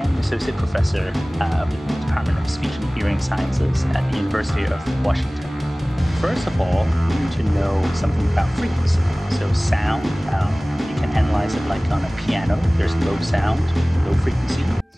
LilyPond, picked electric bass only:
\new Staff \with { instrumentName = "Picked electric bass" } { \clef bass \time 4/4 \key g \major \tempo 4 = 162 g,,8 g,,8 g,,8 g,,8 g,,8 g,,8 d,8 e,8 | d,8 d,8 d,4 a,,8 d,8 d,8 b,,8 | c,8 c,8 c,8 c,8 c,8 c,8 g,8 d,8 | ees,8 ees,8 c,4 d,8 d,8 d,8 b,,8 |
a,,8 a,,8 a,,8 a,,8 e,8 e,8 a,,8 ees,8 | e,,8 e,,8 e,,8 e,,8 e,,8 b,,8 e,,8 e,,8 | g,,8 g,,8 g,,8 g,,8 d,8 d,8 g,,8 g,,8 | d,8 d,8 d,8 d,8 d,8 a,8 d,8 g,,8 |
a,,8 a,,8 a,,8 a,,8 e,8 e,8 a,,8 a,,8 | e,,8 e,,8 e,,8 e,,8 e,,8 b,,8 e,,8 fis,,8 | }